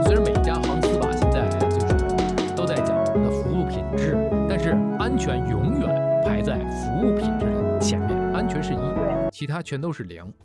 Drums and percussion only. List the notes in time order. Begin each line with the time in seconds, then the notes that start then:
0.06 kick, closed hi-hat
0.16 closed hi-hat
0.25 closed hi-hat
0.35 kick, closed hi-hat
0.44 closed hi-hat
0.55 closed hi-hat
0.63 snare, closed hi-hat
0.83 snare, closed hi-hat
0.93 closed hi-hat
1.02 closed hi-hat
1.13 closed hi-hat
1.22 kick, closed hi-hat
1.32 closed hi-hat
1.51 closed hi-hat
1.60 closed hi-hat
1.71 closed hi-hat
1.80 closed hi-hat
1.90 kick, closed hi-hat
1.99 closed hi-hat
2.09 closed hi-hat
2.18 snare, closed hi-hat, open hi-hat
2.29 closed hi-hat
2.38 snare, closed hi-hat
2.48 closed hi-hat
2.57 closed hi-hat
2.67 closed hi-hat
2.77 closed hi-hat
2.87 closed hi-hat
3.06 closed hi-hat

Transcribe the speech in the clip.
虽然每一家航司吧现在就是都在讲我们的服务品质，但是安全永远排在服务品质的前面。安全是一，对，其他全都是零。